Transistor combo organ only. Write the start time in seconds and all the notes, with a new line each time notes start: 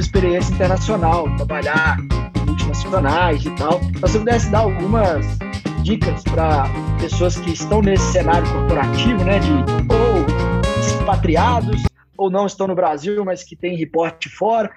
0.15 C#3 F3 G#3 C4
0.39 C#3 F3 G#3 C4
0.63 C#3 F3 G#3 C4
0.89 C#3 F3 G#3 C4
2.11 C#3 F3 G#3 C4
2.34 C#3 F3 G#3 C4
2.60 C#3 F3 G#3 A#3
2.86 C#3 F3 G#3 C4
4.06 D#3 G3 A#3 C4
4.31 D#3 G3 A#3 C4
4.55 D#3 G3 A#3 C4
4.80 D#3 G3 A#3 C4
6.02 D#3 G3 A#3 C4
6.26 D#3 G3 A#3 C4
6.49 D#3 G3 A#3 C4
6.73 D#3 G3 A#3 C4
7.95 F3 G#3 C4 C#4
8.44 F3 G#3 C4 C#4
8.93 F3 G#3 C4 C#4
9.41 F3 G#3 C4 D#4
9.89 F3 G#3 C4 C#4
10.38 F3 G#3 C4 C#4
10.86 F3 G#3 C4 C#4
11.35 F3 G#3 C4 C#4 F5
11.63 G#5
11.84 G3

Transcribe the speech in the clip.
experiência internacional, trabalhar multinacionais e tal. Se você pudesse dar algumas dicas para pessoas que estão nesse cenário corporativo, né, de ou expatriados ou não estão no Brasil, mas que tem reporte fora.